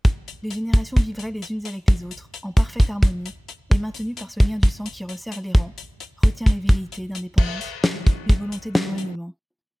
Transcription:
\new DrumStaff \with { instrumentName = "Drums" } \drummode { \time 4/4 \tempo 4 = 131 <hh bd>8 hh8 hh8 <hh bd>8 <hh bd>8 hh8 hh8 hh8 | <hh bd>8 hh8 hh8 <hh bd>8 <hh bd>8 <hh bd>8 hh8 hh8 | <hh bd>8 hh8 hh8 <hh bd>8 <hh bd>8 hh8 hh8 hh8 | <hh bd>8 hh8 hh8 <hh bd>8 <hh bd>8 <hh bd>8 hh8 hh8 |
<cymc bd>8 hh8 <hh sn>8 <hh bd>8 <hh bd>8 hh8 <hh sn>8 hh8 | }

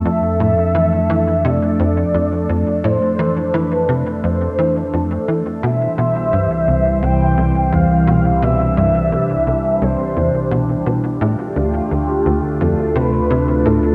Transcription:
<<
  \new Staff \with { instrumentName = "Analog synth lead" } { \time 4/4 \key f \lydian \tempo 4 = 86 e''2 d''2 | c''4 b'4 c''4. r8 | e''2 g''4 f''4 | e''2 c''4. r8 |
g'2 a'8 b'4 a'8 | }
  \new Staff \with { instrumentName = "Analog synth pad" } { \time 4/4 \key f \lydian << { <a a'>1~ | <a a'>1 | <e g>1~ | <e g>1 |
<a f'>1 | } \\ { d'1~ | d'1 | c''1 | d'1~ |
d'1 | } >> }
  \new Staff \with { instrumentName = "Analog synth bass" } { \clef bass \time 4/4 \key f \lydian f,8 a,8 e8 e8 c8 f,8 f,8 f,8 | a,8 e8 e8 c8 f,8 e8 f,8 e8 | b,8 b,8 g,8 c,8 c,8 c,8 e,8 b,8 | b,8 g,8 c,8 c,8 c,8 e,8 b,8 b,8 |
a,8 d,8 d,8 d,8 f,8 c8 c8 a,8 | }
  \new Staff \with { instrumentName = "Synth drone" } { \clef bass \time 4/4 \key f \lydian f,1~ | f,1 | c,1~ | c,1 |
d,1 | }
>>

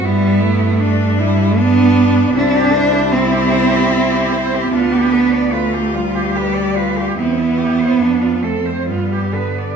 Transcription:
<<
  \new Staff \with { instrumentName = "Cello" } { \time 3/4 \key g \mixolydian \tempo 4 = 75 e'4 d'4 d'4 | e'16 g'16 c''16 g'16 e'16 g'16 c''16 g'16 e'16 g'16 c''16 g'16 | f'16 g'16 b'16 d''16 b'16 g'16 f'16 g'16 b'16 d''16 b'16 g'16 | c'16 e'16 g'16 c''16 d'16 f'16 a'16 c''16 f'16 g'16 b'16 d''16 | }
  \new Staff \with { instrumentName = "Cello" } { \time 3/4 \key g \mixolydian b4 d'8 e'8 d'4 | c'8 e'2~ e'8 | d'4 f'4 g'8 f'8 | e'4 d'8 c'8 b4 | }
  \new Staff \with { instrumentName = "Cello" } { \time 3/4 \key g \mixolydian g8 a4 g8 b4 | d'4 c'2 | b4 a8 g4. | b4. a8 g8 d8 | }
  \new Staff \with { instrumentName = "Cello" } { \clef bass \time 3/4 \key g \mixolydian g,2. | c,2. | d,2. | e,4 f,4 g,4 | }
>>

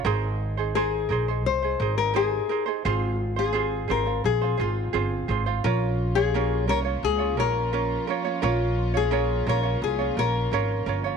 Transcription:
<<
  \new Staff \with { instrumentName = "Nylon-string guitar" } { \time 4/4 \key bes \dorian \tempo 4 = 86 r4 aes'4 c''8. bes'16 aes'8. r16 | f'8. aes'8. bes'8 aes'8 f'4 r8 | f'8. aes'8. bes'8 aes'8 bes'4 r8 | f'8. aes'8. bes'8 aes'8 bes'4 r8 | }
  \new Staff \with { instrumentName = "Ukulele" } { \time 4/4 \key bes \dorian <ees' aes' bes' c''>8. <ees' aes' c''>16 <ees' aes' bes' c''>8 <ees' aes' bes' c''>16 <ees' aes' c''>8 <ees' aes' c''>16 <ees' aes' bes' c''>8 <ees' aes' bes' c''>8 <ees' aes' bes' c''>16 <ees' aes' c''>16 | <c' f' aes' c''>8. <c' f' c''>16 <c' f' aes' c''>8 <c' f' aes' c''>16 <c' f' c''>8 <c' f' c''>16 <c' f' aes' c''>8 <c' f' aes' c''>8 <c' f' aes' c''>16 <c' f' c''>16 | <des' f' bes' des''>8. <des' f' des''>16 <des' f' bes' des''>8 <des' f' bes' des''>16 <des' f' des''>8 <des' f' des''>16 <des' f' bes' des''>8 <des' f' bes' des''>8 <des' f' bes' des''>16 <des' f' des''>16 | <des' f' bes' des''>8. <des' f' des''>16 <des' f' bes' des''>8 <des' f' bes' des''>16 <des' f' des''>8 <des' f' des''>16 <des' f' bes' des''>8 <des' f' bes' des''>8 <des' f' bes' des''>16 <des' f' des''>16 | }
  \new Staff \with { instrumentName = "String section" } { \time 4/4 \key bes \dorian r1 | r1 | <f bes des' f'>1~ | <f bes des' f'>1 | }
  \new Staff \with { instrumentName = "Upright bass" } { \clef bass \time 4/4 \key bes \dorian aes,,4. bes,,8 c,8 aes,,4 r8 | aes,,4. aes,,8 bes,,8 aes,,8 g,,8 aes,,8 | bes,,4. c,8 des,8 bes,,4 r8 | bes,,4. bes,,8 c,8 bes,,8 aes,,8 g,,8 | }
>>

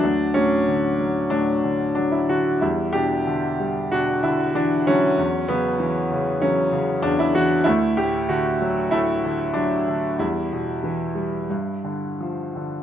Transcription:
<<
  \new Staff \with { instrumentName = "Grand piano" } { \time 4/4 \key d \major \tempo 4 = 94 d'8 cis'4. d'4 d'16 e'16 fis'8 | e'8 g'4. fis'8 e'8 d'8 cis'8~ | cis'8 b4. cis'4 d'16 e'16 fis'8 | e'8 g'8 fis'4 e'4 d'4 |
e'2. r4 | }
  \new Staff \with { instrumentName = "Grand piano" } { \clef bass \time 4/4 \key d \major << { fis8 fis4. fis2 | g8 d'4. d'4. fis8~ | fis8 fis4. fis2 | a2 a2 |
g2. r4 | } \\ { d,8 a,8 d8 fis8 a,8 d8 fis8 d8 | e,8 b,8 d8 g8 b,8 d8 e8 d8 | e,8 cis8 e8 cis8 e8 cis8 e,8 e8 | d,8 a,8 d8 fis8 a,8 d8 fis8 d8 |
e,8 b,8 e8 g8 g,8 d8 f8 d8 | } >> }
>>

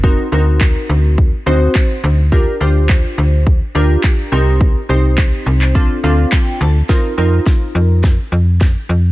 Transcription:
<<
  \new Staff \with { instrumentName = "Synth keys" } { \time 4/4 \key f \mixolydian \tempo 4 = 105 << { r1 | r1 | r2 r8 f''8 g''8 a''8 | r1 | } \\ { <c' ees' fis' bes'>8 <c' ees' fis' bes'>4. r8 <c' ees' fis' c''>4~ <c' ees' fis' c''>16 r16 | <d' f' g' bes'>8 <d' f' g' c''>4. r8 <d' f' g' bes'>4 <c' ees' g' bes'>8~ | <c' ees' g' bes'>8 <c' ees' g' c''>4. <c' d' f' a'>8 <c' d' f' a'>4~ <c' d' f' a'>16 r16 | <c' ees' f' bes'>8 <c' ees' f' bes'>4. r2 | } >> }
  \new Staff \with { instrumentName = "FM bass" } { \clef bass \time 4/4 \key f \mixolydian f,,8 d,4 d,4 d,8 r8 d,8~ | d,8 d,4 d,4 d,8 r8 c,8~ | c,8 c,4 c,4 d,8 r8 d,8 | r8 f,8 r8 f,4 f,4 f,8 | }
  \new DrumStaff \with { instrumentName = "Drums" } \drummode { \time 4/4 bd4 <hc bd>4 bd4 <hc bd>4 | bd4 <hc bd>4 bd4 <hc bd>4 | bd4 <hc bd>8. hc16 bd4 <hc bd>4 | <bd sn>4 <bd sn>4 <bd sn>4 <bd sn>4 | }
>>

